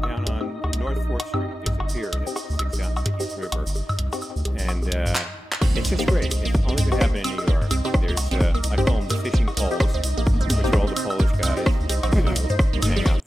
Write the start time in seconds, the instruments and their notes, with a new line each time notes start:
Already playing: sub bass G1, synth texture D#4 D#5
0.03 cowbell, high woodblock
0.17 mid tom
0.27 sub bass C2, closed hi-hat, low bongo
0.41 synth stab C4 D#4 G4, high woodblock
0.64 sub bass D2, cowbell, low bongo
0.73 sub bass C2, closed hi-hat
0.87 sub bass A#1, high woodblock
0.96 low bongo
1.10 sub bass C2
1.20 closed hi-hat, cowbell
1.34 synth stab C4 D#4 G4, mid tom, low bongo, high woodblock
1.66 sub bass A#1, closed hi-hat, mid tom, low bongo, high woodblock
1.80 sub bass G1, cowbell
1.89 shaker
2.03 low bongo, shaker
2.13 sub bass C2, closed hi-hat, high woodblock
2.27 synth stab C4 D#4 G4, shaker
2.36 cowbell, low bongo, shaker
2.50 sub bass D2, shaker
2.59 sub bass C2, closed hi-hat, high woodblock
2.73 sub bass A#1, low bongo, shaker
2.83 shaker
2.96 sub bass C2, cowbell, high woodblock, shaker
3.06 closed hi-hat, mid tom, low bongo
3.20 synth stab C4 D#4 G4, shaker
3.29 shaker
3.42 low bongo, high woodblock, shaker
3.52 sub bass A#1, closed hi-hat, cowbell
3.66 sub bass G1, shaker
3.75 low bongo, shaker
3.89 mid tom, high woodblock, shaker
3.99 sub bass C2, closed hi-hat
4.12 synth stab C4 D#4 G4, cowbell, low bongo, shaker
4.21 high woodblock, shaker
4.36 sub bass D2, shaker
4.45 sub bass C2, closed hi-hat, low bongo
4.59 sub bass A#1, shaker
4.68 cowbell, high woodblock, shaker
4.82 sub bass C2, low bongo, shaker
4.92 sub bass C2, closed hi-hat
5.06 sub bass G1, mid tom, shaker
5.15 clap
5.52 clap
5.62 synth arpeggio sound C4, synth texture D#4 D#5, kick, cowbell, crash, impact, low bongo, shaker
5.75 synth arpeggio sound C4, shaker
5.85 sub bass C2, closed hi-hat, shaker
5.99 synth arpeggio sound A#3, synth stab C4 D#4 G4, low bongo, shaker
6.08 kick, cross-stick, shaker
6.22 sub bass D2, synth arpeggio sound C4, shaker
6.31 sub bass C2, closed hi-hat, low bongo, shaker
6.45 sub bass A#1, synth arpeggio sound A#3, shaker
6.54 kick, mid tom, shaker
6.68 sub bass C2, synth arpeggio sound C4, low bongo, shaker
6.78 sub bass C2, synth arpeggio sound C4, closed hi-hat, mid tom, shaker
6.92 sub bass G1, synth stab C4 D#4 G4, cowbell, shaker
7.01 sub bass C2, synth arpeggio sound A#3, kick, cross-stick, low bongo, shaker
7.15 shaker
7.24 synth arpeggio sound C4, closed hi-hat, high woodblock, shaker
7.38 low bongo, high woodblock, shaker
7.48 synth arpeggio sound A#3, kick, shaker
7.62 mid tom, shaker
7.71 sub bass C2, synth arpeggio sound C4, closed hi-hat, low bongo, high woodblock, shaker
7.84 synth arpeggio sound C4, synth stab C4 D#4 G4, shaker
7.94 kick, cross-stick, shaker
8.08 sub bass D2, synth arpeggio sound A#3, low bongo, shaker
8.17 sub bass C2, closed hi-hat, cowbell, shaker
8.31 sub bass A#1, synth arpeggio sound C4, closed hi-hat, shaker
8.40 kick, low bongo, shaker
8.54 sub bass C2, synth arpeggio sound A#3, high woodblock, shaker
8.63 sub bass C2, closed hi-hat, shaker
8.78 sub bass G1, synth arpeggio sound C4, synth stab C4 D#4 G4, mid tom, low bongo, shaker
8.87 sub bass C2, synth arpeggio sound C4, kick, cross-stick, shaker
9.01 shaker
9.10 synth arpeggio sound A#3, closed hi-hat, mid tom, low bongo, high woodblock, shaker
9.24 shaker
9.33 synth arpeggio sound C4, kick, shaker
9.48 cowbell, low bongo, shaker
9.57 sub bass C2, synth arpeggio sound A#3, closed hi-hat, shaker
9.70 synth stab C4 D#4 G4, shaker
9.80 synth arpeggio sound C4, kick, cross-stick, low bongo, shaker
9.94 sub bass D2, synth arpeggio sound C4, shaker
10.03 sub bass C2, closed hi-hat, shaker
10.17 sub bass A#1, synth arpeggio sound A#3, low bongo, shaker
10.26 kick, mid tom, shaker
10.40 sub bass C2, synth arpeggio sound C4, shaker
10.50 sub bass C2, closed hi-hat, mid tom, low bongo, shaker
10.64 sub bass G1, synth arpeggio sound A#3, synth stab C4 D#4 G4, shaker
10.73 sub bass C2, kick, cross-stick, cowbell, shaker
10.87 synth arpeggio sound C4, low bongo, shaker
10.96 synth arpeggio sound C4, closed hi-hat, high woodblock, shaker
11.10 high woodblock, shaker
11.19 synth arpeggio sound A#3, kick, low bongo, shaker
11.33 mid tom, shaker
11.43 sub bass C2, synth arpeggio sound C4, closed hi-hat, high woodblock, shaker
11.56 synth stab C4 D#4 G4, low bongo, shaker
11.66 synth arpeggio sound A#3, kick, cross-stick, shaker
11.80 sub bass D2, shaker
11.89 sub bass C2, synth arpeggio sound C4, closed hi-hat, low bongo, shaker
12.03 sub bass A#1, synth arpeggio sound C4, closed hi-hat, cowbell, shaker
12.12 kick, shaker
12.26 sub bass C2, synth arpeggio sound A#3, low bongo, high woodblock, shaker
12.36 sub bass C2, closed hi-hat, shaker
12.49 synth arpeggio sound C5, mid tom, shaker
12.59 kick, cross-stick, low bongo, shaker
12.73 sub bass C2, synth arpeggio sound A#3, shaker
12.82 sub bass G1, synth arpeggio sound D#4, closed hi-hat, mid tom, high woodblock, shaker
12.96 synth arpeggio sound G3, low bongo, shaker
13.05 synth arpeggio sound C4, synth texture G4, kick, cowbell, low bongo, shaker